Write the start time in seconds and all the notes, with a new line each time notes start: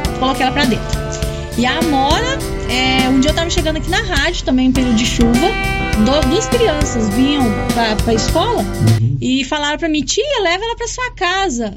0.04 D2 D3 F3 A3 B3 F4 D5 A5, kick, closed hi-hat
0.34 closed hi-hat
0.50 D2
0.63 D2 A3, snare, closed hi-hat, tambourine
0.93 D2 A3, kick, closed hi-hat
1.22 D2, kick, closed hi-hat
1.52 D2, closed hi-hat
1.69 B3
1.81 D2, snare, closed hi-hat, tambourine
2.10 C2 D3 G3 A3 C4 E4 C6, kick, closed hi-hat
2.40 G3, closed hi-hat
2.69 closed hi-hat
2.86 C2
2.99 C2, snare, closed hi-hat, tambourine
3.28 C2, kick, closed hi-hat
3.58 C2, kick, closed hi-hat
3.87 C2, closed hi-hat
4.17 kick, crash
4.75 C2 E3 G3 B3 C4 E4 G4 B4 B5, kick, crash
5.05 C2, closed hi-hat
5.20 E3 G3 B3 C4 G4, kick
5.34 G4, snare, closed hi-hat, tambourine
5.64 C2, closed hi-hat
5.79 E3 G3 C4 G4 B4
5.93 C2 C4, kick, closed hi-hat
6.23 C3, kick, closed hi-hat
6.52 C2, snare, closed hi-hat, tambourine
6.81 G1 F3 G3 B3 D4 G4 F5, kick, closed hi-hat
7.11 B3, closed hi-hat
7.40 G1, closed hi-hat
7.56 F3 G3 B3 D4 G4
7.69 snare, closed hi-hat, tambourine
7.99 G1, kick, closed hi-hat
8.15 F3 G3 B3 D4 G4
8.28 G1, kick, closed hi-hat
8.58 G2, closed hi-hat
8.74 closed hi-hat
8.87 G1, snare, closed hi-hat, tambourine